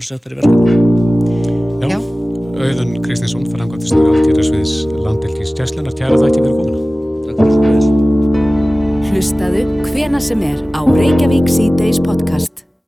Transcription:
0.43 A#1 A#2 D4 F4 G4 A#4
3.91 D#2 D#3 A#3 D#4 G4 A#4
6.09 A#3 D#4 G4 C5
7.38 D2 D3 A3 D4 F4 A4
10.86 F1 F2 C4 D#4 F4 A#4

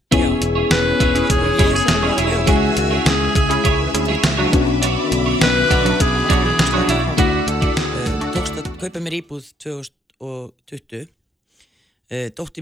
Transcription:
0.11 E1 B3 C#4 E4 G#4 C#5 G#5 E6, kick, closed hi-hat
0.41 E1, muted clean electric guitar stroke, closed hi-hat
0.55 E4 G#4 C#5
0.70 E1 B4, muted clean electric guitar stroke, snare, closed hi-hat
0.85 muted clean electric guitar stroke
1.00 E1 E4 G#4 C#5, kick, closed hi-hat
1.15 C#4 E4 G#4, muted clean electric guitar stroke, closed hi-hat
1.30 E1 G#4, kick, closed hi-hat
1.44 muted clean electric guitar stroke
1.58 F#1 C#4 E4 G#4 C#5, kick, closed hi-hat
1.74 G#4, muted clean electric guitar stroke
1.88 E1, muted clean electric guitar stroke, snare, closed hi-hat
2.02 C#4 E4 G#4 C#5
2.17 E1 E4 G#4 C#5, closed hi-hat
2.32 muted clean electric guitar stroke
2.46 C#2 G#3 C#4 E4 F#4 G#4 C#5 E5, kick, closed hi-hat
2.76 C#2 F#4, muted clean electric guitar stroke, closed hi-hat
2.91 E4 G#4 C#5
3.05 C#2 G#4, muted clean electric guitar stroke, snare, closed hi-hat
3.20 muted clean electric guitar stroke
3.35 C#2 G#4, kick, closed hi-hat
3.49 C#4 E4 G#4, muted clean electric guitar stroke, closed hi-hat
3.64 C#2 E4 G#4 C#5, kick, closed hi-hat
3.79 muted clean electric guitar stroke
3.94 D2 C#4 E4 G#4, muted clean electric guitar stroke, closed hi-hat
4.08 E4 G#4 C#5
4.23 C#2, muted clean electric guitar stroke, snare, closed hi-hat
4.37 F#3 D4 E4 F#4 G#4 C#5
4.52 B1 B3 C#4 D4 F#4 B5 D6, muted clean electric guitar stroke, kick, closed hi-hat
4.67 muted clean electric guitar stroke
4.82 D4 F#4 C#5, closed hi-hat
5.11 B1, muted clean electric guitar stroke, closed hi-hat
5.26 D4 F#4 C#5
5.40 B1 B4, muted clean electric guitar stroke, snare, closed hi-hat
5.56 muted clean electric guitar stroke
5.70 B1 D4 F#4 C#5, kick, closed hi-hat
5.85 F#3 D4 F#4, muted clean electric guitar stroke, closed hi-hat
6.00 B1 G#4, kick, closed hi-hat
6.15 muted clean electric guitar stroke
6.29 B1 F#3 D4 F#4 C#5, kick, closed hi-hat
6.44 G#4, muted clean electric guitar stroke
6.59 B1, muted clean electric guitar stroke, snare, closed hi-hat
6.73 F#3 D4 F#4 C#5
6.88 B1 D4 E4 F#4 C#5, closed hi-hat
7.03 muted clean electric guitar stroke
7.17 D2 A3 D4 E4 F#4 D5 F#5 E6, kick, closed hi-hat
7.47 D2 A4, muted clean electric guitar stroke, closed hi-hat
7.61 E4 F#4 D5, kick, closed hi-hat
7.76 D2 G#4, muted clean electric guitar stroke, snare, closed hi-hat
7.91 muted clean electric guitar stroke
8.06 D2 A4, kick, closed hi-hat
8.21 A3 D4 F#4, muted clean electric guitar stroke, closed hi-hat
8.35 D2 E4 F#4 D5, kick, closed hi-hat
8.50 muted clean electric guitar stroke
8.64 E2 A3 D4 F#4, muted clean electric guitar stroke, kick, closed hi-hat
8.79 E4 F#4 D5
8.93 D2, muted clean electric guitar stroke, snare, closed hi-hat
9.08 E4 F#4 A4 D5
9.23 D2, muted clean electric guitar stroke, open hi-hat
9.38 muted clean electric guitar stroke

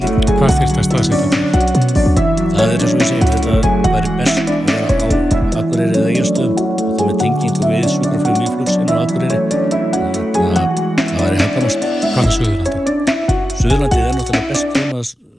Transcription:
Already playing: F#1 C#4 E4 F#4 F#5
0.01 closed hi-hat
0.07 A3, closed hi-hat
0.17 F#1
0.27 F#1 F#3 G#4 G#5, closed hi-hat
0.48 B1 D3 F#4 F#5, closed hi-hat
0.70 F#3, closed hi-hat
0.90 B3 E4 E5, closed hi-hat
0.98 closed hi-hat
1.05 closed hi-hat
1.11 C#4 D4 D5, open hi-hat
1.32 D4 D5, snare, closed hi-hat
1.43 B1
1.53 B1 C#4 F#4 F#5, closed hi-hat
1.61 closed hi-hat
1.68 closed hi-hat
1.75 B2 B3, closed hi-hat
1.82 closed hi-hat
1.89 closed hi-hat
1.95 A1 F#3 D4 D5, open hi-hat
2.06 D2
2.16 F#1 E3 E4 E5, closed hi-hat
2.37 F#3, closed hi-hat
2.58 A3 C#4 C#5, closed hi-hat
2.79 C#4 D4 D5, closed hi-hat
2.90 A1
3.00 E4 E5, snare, closed hi-hat
3.06 F#1
3.21 C#2 C#4 F#4 F#5, closed hi-hat
3.27 closed hi-hat
3.32 closed hi-hat
3.37 closed hi-hat
3.42 A3, closed hi-hat
3.53 F#1
3.63 F#1 F#3 G#4 G#5, closed hi-hat
3.84 E1 E3 F#4 F#5, closed hi-hat
4.05 G#3, closed hi-hat
4.26 B3 E4 E5, snare, closed hi-hat
4.37 snare, closed hi-hat
4.47 D4 E4 D5, closed hi-hat
4.68 D4 D5 E5, snare, closed hi-hat
4.89 E1 C#4 E4 C#5, closed hi-hat
5.00 closed hi-hat
5.10 E1 B3 D4 D5, closed hi-hat
5.31 E1 G#3 E4 E5, closed hi-hat
5.42 E1
5.52 E3 E4 E5, closed hi-hat
5.73 F#3, closed hi-hat
5.94 A3 C#4 C#5, closed hi-hat
6.15 C#4 D4 D5, closed hi-hat
6.35 E4 E5, closed hi-hat
6.57 C#4 F#4 F#5, closed hi-hat
6.78 A3, closed hi-hat
6.99 F#3 G#4 G#5, closed hi-hat
7.20 D3 F#4 F#5, closed hi-hat
7.41 F#3, closed hi-hat
7.48 closed hi-hat
7.55 closed hi-hat
7.62 B3 E4 E5, closed hi-hat
7.83 C#4 D4 D5, closed hi-hat
8.03 D4 D5, closed hi-hat
8.25 C#4 F#4 F#5, closed hi-hat
8.35 closed hi-hat
8.46 B3, closed hi-hat
8.66 F#3 D4 D5, closed hi-hat
8.88 E3 E4 E5, closed hi-hat
9.09 F#3, closed hi-hat
9.30 A3 C#4 C#5, closed hi-hat
9.50 C#4 D4 D5, closed hi-hat
9.71 E4 E5, closed hi-hat
9.93 C#4 F#4 F#5, closed hi-hat
10.14 A3, closed hi-hat
10.34 F#3 G#4 G#5, closed hi-hat
10.56 E3 F#4 F#5, closed hi-hat
10.77 G#3, closed hi-hat
10.97 B3 E4 E5, snare, closed hi-hat
11.08 closed hi-hat
11.18 D4 E4 D5, closed hi-hat
11.39 D4 D5 E5, snare, closed hi-hat, reverse cymbal
11.60 C#4 E4 C#5, closed hi-hat
11.71 closed hi-hat
11.81 B3 D4 D5, closed hi-hat
12.02 G#3 E4 E5, closed hi-hat
12.23 F#1 E4 E5, closed hi-hat
12.44 closed hi-hat
12.66 C#4 C#5, closed hi-hat
12.86 D4 D5, closed hi-hat
13.07 E4 E5, snare, closed hi-hat
13.28 F#1 F#4 F#5, closed hi-hat
13.50 closed hi-hat
13.60 F#1
13.70 F#1 G#4 G#5, closed hi-hat
13.91 B1 F#4 F#5, closed hi-hat
14.12 closed hi-hat
14.19 closed hi-hat
14.26 closed hi-hat
14.33 E4 E5, snare, closed hi-hat
14.54 D4 D5, closed hi-hat
14.75 D3 D4 D5, snare, closed hi-hat
14.86 B1

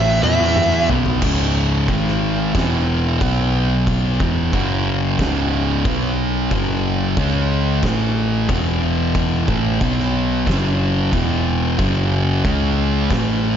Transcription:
Already playing: A1 A2 E3 A3 E5
0.23 E2 E3 B3 E4 E5, high tom
0.40 high tom
0.56 mid tom
0.89 B1 B2 F#3 B3, floor tom
1.06 floor tom
1.22 C#1 C#2 G#2 C#3, kick, crash
1.88 G#1 G#2 D#3 G#3, kick, crash
2.08 snare
2.55 E1 E2 B2 E3, kick, snare, crash
3.21 B1 B2 F#3 B3, kick, crash
3.87 kick, crash
4.20 E1 E2 B2 E3, kick
4.53 F#1 F#2 C#3 F#3, kick, crash
5.19 C#1 C#2 G#2 C#3, kick, snare, crash
5.85 B1 B2 F#3 B3, kick, crash
6.51 F#1 F#2 C#3 F#3, kick, crash
7.17 C#2 C#3 G#3 C#4, kick, crash
7.83 A1 A2 E3 A3, kick, snare, crash
8.49 E1 E2 B2 E3, kick, crash
9.15 kick, crash
9.48 A1 A2 E3 A3, kick
9.81 B1 B2 F#3 B3, kick, crash
10.00 snare
10.47 F#1 F#2 C#3 F#3, kick, snare, crash
11.12 E1 E2 B2 E3, kick, crash
11.79 F#1 F#2 C#3 F#3, kick, crash
12.45 C#2 C#3 G#3 C#4, kick, crash
13.10 A1 A2 E3 A3, kick, snare, crash

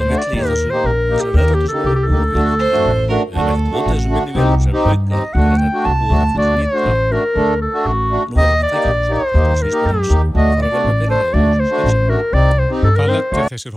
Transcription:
Already playing: D2 C5
0.09 A3 D4 F#4
0.18 D5
0.33 D#2 A#3 D#4 G4 A#4
0.70 A#3 D#4 G4 C5
0.84 A#1 A#4
1.09 A#3 D#4 G4
1.21 G4
1.34 D#2 A#3 D#4 G4 A#4
1.54 G4
1.68 A4
1.73 A#3 D#4 G4
1.84 C2 G4
1.89 A4
1.96 G4
2.04 A4
2.09 D2 A#3 D#4 G4
2.35 D2 A3 D4 F#4
2.59 C5
2.72 A3 D4 F#4
2.85 A1
3.09 A3 D4 F#4 A#4
3.34 D2 A3 D4 F#4 A4
3.72 A3 D4 F#4
3.86 A1 F#4
4.10 A3 D4 F#4
4.35 C2 C4 D#4 G4
4.73 C4 D#4 G4
4.85 G2
5.11 C4 D#4 G4 D#5
5.34 D2 A3 D4 F#4 F#5
5.58 G5
5.73 A3 D4 F#4
5.85 C2 A5
6.10 D2 A3 D4 F#4
6.35 D2 A3 D4 F#4 D5
6.62 C5
6.73 A3 D4 F#4
6.85 A1
7.10 A3 D4 F#4 A#4
7.35 D2 A3 D4 A4
7.62 A4
7.73 A3 D4 F#4
7.85 A1 F#4
8.11 A3 D4 F#4
8.35 D#2 A#3 D#4 G4 D#5
8.63 D5
8.72 A#3 D#4 G4
8.85 A#1
9.09 A#3 D#4 G4 C5
9.34 D#2 A#3 D#4 G4
9.62 A#4
9.71 A#3 D#4 G4
9.85 F#2 G4
10.08 D#2 A#3 D#4 G4
10.34 D2 A3 D4 F#4 D#5
10.62 D5
10.71 A3 D4 F#4
10.84 A1
11.08 A3 D4 A4 C5
11.33 D2 A3 D4 F#4 D5
11.60 C5
11.71 A3 D4 F#4
11.84 A1
12.07 A3 D4 F#4 A#4
12.33 C2 C4 D#4 G4 D5
12.59 C5
12.70 C4 D#4 G4
12.82 G2 A4
12.96 A#4
13.07 C4 D#4 A#4 C5
13.32 D2 A3 D4 F#4 D5

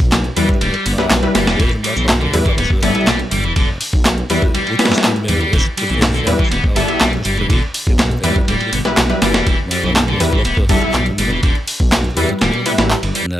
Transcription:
0.00 B1, kick
0.12 snare, clap, closed hi-hat, ride
0.24 closed hi-hat
0.37 E2 G3 E4 B4, open hi-hat, ride
0.49 kick, closed hi-hat
0.61 D1 G3, closed hi-hat, ride
0.74 ride
0.85 G1 B3, open hi-hat, ride
0.98 B1 G3 E4 B4, snare, closed hi-hat
1.10 B1, snare, clap, closed hi-hat, ride
1.23 G3 E4 B4, closed hi-hat
1.35 G1 G3 E4 B4, snare, open hi-hat, ride
1.47 E1 G3, snare, closed hi-hat, ride
1.59 E1 E3, kick, closed hi-hat, ride
1.84 G3, open hi-hat, ride
1.96 B1 E3, closed hi-hat
2.09 snare, clap, closed hi-hat, ride
2.21 D3, closed hi-hat
2.34 E2 G3 E4 B4, open hi-hat, ride
2.45 E3, kick, closed hi-hat
2.58 D1 B3, closed hi-hat, ride
2.70 kick
2.82 G1 G3 B3 E4 A4, open hi-hat, ride
2.95 B1 G3 E4 E5, closed hi-hat, ride
3.07 B1 G3, snare, clap, closed hi-hat, ride
3.19 closed hi-hat
3.31 G1 G3, open hi-hat, ride
3.44 E1 E3, closed hi-hat
3.56 E1 D3, kick, closed hi-hat, ride
3.81 open hi-hat
3.93 B1, kick
4.05 snare, clap, closed hi-hat, ride
4.18 closed hi-hat
4.30 E2 G3 E4 B4, open hi-hat, ride
4.42 kick, closed hi-hat
4.55 G3, closed hi-hat, ride
4.67 ride
4.79 G3 B3 E4 B4, snare, open hi-hat, ride
4.85 snare, ride
4.91 G3 E4 B4, snare, closed hi-hat, ride
4.98 snare, ride
5.04 snare, clap, closed hi-hat, ride
5.16 closed hi-hat
5.28 E2 G3, open hi-hat, ride
5.41 G3, closed hi-hat
5.53 E1 E3, kick, closed hi-hat, ride
5.78 G3, open hi-hat, ride
5.90 B1 E3, closed hi-hat
6.02 snare, clap, closed hi-hat, ride
6.14 D3, closed hi-hat
6.27 E2 G3 E4 B4, open hi-hat, ride
6.39 E3, kick, closed hi-hat
6.52 D1 B3, closed hi-hat, ride
6.64 kick
6.76 G1 G3 B3 E4 A4, open hi-hat, ride
6.88 B1 G3 E4 E5, closed hi-hat, ride
7.00 B1 G3, snare, clap, closed hi-hat, ride
7.13 closed hi-hat
7.25 G1 G3, open hi-hat, ride
7.37 E1 E3, closed hi-hat
7.50 E1 D3, kick, closed hi-hat, ride
7.74 open hi-hat
7.87 B1, kick, closed hi-hat
7.99 snare, clap, closed hi-hat, ride
8.11 closed hi-hat
8.23 E2 G3 E4 B4, open hi-hat, ride
8.36 kick, closed hi-hat
8.48 D1 G3, closed hi-hat, ride
8.61 ride
8.73 G1 B3, open hi-hat, ride
8.85 B1 G3 E4 B4, snare, closed hi-hat
8.97 B1, snare, clap, closed hi-hat, ride
9.09 G3 E4 B4, closed hi-hat
9.22 G1 G3 E4 B4, snare, open hi-hat, ride
9.34 E1 G3, snare, ride
9.47 E1 E3, kick, closed hi-hat, ride
9.71 G3, open hi-hat, ride
9.84 B1 E3, closed hi-hat
9.96 snare, clap, closed hi-hat, ride
10.08 D3, closed hi-hat
10.20 E2 G3 E4 B4, open hi-hat, ride
10.32 E3, kick, closed hi-hat
10.45 D1 B3, closed hi-hat, ride
10.57 kick
10.69 G1 G3 B3 E4 A4, kick, open hi-hat, ride
10.82 B1 G3 E4 E5, closed hi-hat
10.94 B1 G3, clap, closed hi-hat, ride
11.06 closed hi-hat
11.18 G1 G3, open hi-hat, ride
11.31 E1 E3, closed hi-hat
11.43 E1 D3, kick, closed hi-hat, ride
11.55 closed hi-hat
11.68 open hi-hat
11.80 B1, kick
11.92 snare, clap, closed hi-hat, ride
12.04 closed hi-hat
12.17 E2 G3 E4 B4, open hi-hat
12.29 closed hi-hat
12.41 D1 G3, snare, closed hi-hat, ride
12.53 closed hi-hat
12.66 G3 B3 E4 B4, open hi-hat, ride
12.78 A1 G3 E4 B4, snare, closed hi-hat, ride
12.90 clap, closed hi-hat
13.03 G1, closed hi-hat, ride
13.15 G3, open hi-hat, ride

